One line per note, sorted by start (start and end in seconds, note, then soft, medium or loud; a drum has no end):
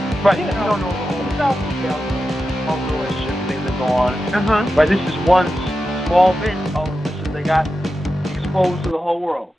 0.00 0.10 C3 medium
0.00 0.11 C3 medium
0.00 0.11 G3 medium
0.00 0.11 C4 loud
0.00 0.12 C4 medium
0.12 0.25 G1 medium
0.12 0.30 G2 medium
0.12 0.31 D3 medium
0.12 0.31 G3 loud
0.12 kick loud
0.12 crash medium
0.31 0.45 G1 medium
0.31 0.50 G2 medium
0.31 0.51 D3 medium
0.31 0.52 G3 loud
0.31 snare loud
0.51 0.65 G1 medium
0.51 0.71 G2 medium
0.51 0.71 D3 loud
0.51 0.72 G3 loud
0.51 kick loud
0.51 crash medium
0.71 0.85 G1 medium
0.71 0.89 G2 medium
0.71 0.90 D3 medium
0.71 0.91 G3 medium
0.71 snare loud
0.81 kick medium
0.90 1.04 G1 loud
0.90 1.10 G2 medium
0.90 1.10 D3 loud
0.90 1.11 G3 loud
0.90 kick loud
0.90 crash medium
1.10 1.24 D2 medium
1.10 1.30 G2 medium
1.10 1.30 D3 medium
1.10 1.31 G3 loud
1.10 snare loud
1.30 1.44 G1 loud
1.30 1.49 G2 medium
1.30 1.49 D3 loud
1.30 1.50 G3 medium
1.30 kick loud
1.30 crash medium
1.50 1.64 G1 medium
1.50 1.69 G2 medium
1.50 1.69 D3 loud
1.50 1.70 G3 loud
1.50 snare loud
1.61 kick medium
1.70 1.84 C2 medium
1.70 1.89 C3 loud
1.70 1.90 G3 loud
1.70 1.90 C4 loud
1.70 kick loud
1.70 crash medium
1.90 2.04 C2 medium
1.90 2.08 C3 medium
1.90 2.09 G3 medium
1.90 2.10 C4 medium
1.90 snare loud
2.09 2.23 C2 medium
2.09 2.28 C3 loud
2.09 2.28 G3 loud
2.09 2.28 C4 loud
2.09 kick loud
2.09 crash medium
2.29 2.43 C2 medium
2.29 2.47 C3 medium
2.29 2.47 G3 medium
2.29 2.48 C4 medium
2.29 snare loud
2.40 kick medium
2.48 2.62 C2 loud
2.48 2.67 C3 loud
2.48 2.67 G3 loud
2.48 2.68 C4 loud
2.48 kick loud
2.48 crash medium
2.68 2.83 C2 medium
2.68 2.87 C3 medium
2.68 2.87 G3 loud
2.68 2.88 C4 loud
2.68 snare loud
2.88 3.02 C2 loud
2.88 3.05 C3 loud
2.88 3.06 G3 loud
2.88 3.06 C4 loud
2.88 kick loud
2.88 crash medium
3.07 3.23 F1 loud
3.07 3.26 C3 medium
3.07 3.27 G3 loud
3.07 3.27 C4 loud
3.07 snare loud
3.19 kick medium
3.28 3.42 G1 loud
3.28 3.47 G2 loud
3.28 3.47 D3 loud
3.28 3.47 G3 loud
3.28 kick loud
3.28 crash medium
3.48 3.62 G1 medium
3.48 3.66 G2 medium
3.48 3.66 D3 medium
3.48 3.67 G3 loud
3.48 snare loud
3.67 3.81 G1 loud
3.67 3.85 G2 loud
3.67 3.85 D3 loud
3.67 3.86 G3 loud
3.67 kick loud
3.67 crash medium
3.86 4.01 G1 medium
3.86 4.05 G2 medium
3.86 4.05 D3 medium
3.86 4.06 G3 loud
3.86 snare loud
3.98 kick medium
4.06 4.21 G1 loud
4.06 4.25 G2 loud
4.06 4.25 D3 loud
4.06 4.25 G3 loud
4.06 kick loud
4.06 crash medium
4.26 4.40 D2 medium
4.26 4.44 G2 medium
4.26 4.44 D3 medium
4.26 4.45 G3 medium
4.26 snare loud
4.45 4.61 E1 loud
4.45 4.65 G2 loud
4.45 4.65 D3 loud
4.45 4.65 G3 loud
4.45 kick loud
4.45 crash medium
4.66 4.80 F1 medium
4.66 4.85 F2 loud
4.66 4.86 C3 loud
4.66 4.86 F3 loud
4.66 snare loud
4.77 kick medium
4.87 5.01 F1 medium
4.87 5.05 F2 loud
4.87 5.05 C3 loud
4.87 5.05 F3 loud
4.87 kick loud
4.87 crash medium
5.06 5.20 F1 medium
5.06 5.24 F2 medium
5.06 5.25 C3 medium
5.06 5.25 F3 loud
5.06 snare loud
5.25 5.40 F1 medium
5.25 5.45 F2 medium
5.25 5.45 C3 loud
5.25 5.46 F3 loud
5.25 kick loud
5.25 crash medium
5.46 5.59 F1 medium
5.46 5.65 F2 medium
5.46 5.65 C3 loud
5.46 5.65 F3 medium
5.46 snare loud
5.57 kick medium
5.66 5.80 D2 medium
5.66 5.84 D3 medium
5.66 5.84 A3 loud
5.66 5.85 D4 loud
5.66 kick loud
5.66 snare medium
5.85 5.99 D2 medium
5.85 6.04 D3 medium
5.85 6.04 A3 medium
5.85 6.05 D4 medium
6.06 6.19 D2 medium
6.06 6.24 D3 medium
6.06 6.24 A3 medium
6.06 6.25 D4 loud
6.06 kick loud
6.06 mid tom medium
6.25 6.39 D2 medium
6.25 6.44 D3 medium
6.25 6.44 A3 medium
6.25 6.45 D4 loud
6.25 floor tom loud
6.46 6.62 G1 medium
6.46 6.65 G2 loud
6.46 6.65 D3 medium
6.46 6.65 G3 loud
6.46 kick loud
6.46 ride medium
6.66 6.82 G1 medium
6.66 6.84 G2 medium
6.66 6.84 D3 medium
6.66 snare loud
6.76 kick medium
6.85 7.02 G1 medium
6.85 7.04 G2 medium
6.85 7.04 D3 medium
6.85 kick medium
6.85 ride medium
7.05 7.22 G1 medium
7.05 7.24 G2 medium
7.05 7.24 D3 medium
7.05 snare loud
7.25 7.42 G1 loud
7.25 7.44 G2 medium
7.25 7.44 D3 medium
7.25 kick loud
7.25 ride medium
7.45 7.62 D2 medium
7.45 7.63 G2 medium
7.45 7.63 D3 medium
7.45 snare loud
7.55 kick medium
7.65 7.81 G1 medium
7.65 7.83 G2 medium
7.65 7.83 D3 medium
7.65 kick medium
7.65 ride medium
7.84 8.01 G1 medium
7.84 8.02 G2 medium
7.84 8.02 D3 medium
7.84 snare loud
8.05 8.21 G1 loud
8.05 8.23 G2 medium
8.05 8.23 D3 medium
8.05 kick loud
8.05 ride medium
8.24 8.41 G1 medium
8.24 8.42 G2 medium
8.24 8.42 D3 medium
8.24 snare loud
8.35 kick medium
8.44 8.61 G1 medium
8.44 8.62 G2 medium
8.44 8.62 D3 medium
8.44 kick medium
8.44 ride medium
8.64 8.81 G1 medium
8.64 8.82 G2 medium
8.64 8.82 D3 medium
8.64 snare loud
8.84 8.91 G2 medium
8.84 8.91 D3 medium
8.84 kick loud
8.84 ride medium